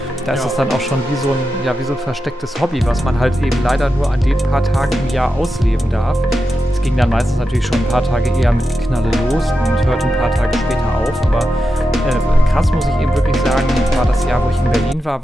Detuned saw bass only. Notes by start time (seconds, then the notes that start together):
0.01 F1
1.06 G1
2.81 F1
3.87 G1
4.39 G1
4.92 F1
5.62 F1
6.67 G1
7.20 G1
7.72 F1
8.43 D#1
9.48 F1
10.01 F1
10.53 D#1
11.23 D#1
12.28 F1
12.81 F1
13.34 F1
13.87 D#1
14.04 F1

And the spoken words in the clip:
Da ja. ist es dann auch schon wie so, ein, ja, wie so ein verstecktes Hobby, was man halt eben leider nur an den paar Tagen im Jahr ausleben darf. Es ging dann meistens natürlich schon ein paar Tage eher mit Geknalle los und hörte ein paar Tage später auf, aber äh, krass muss ich eben wirklich sagen, war das Jahr, wo ich in Berlin war,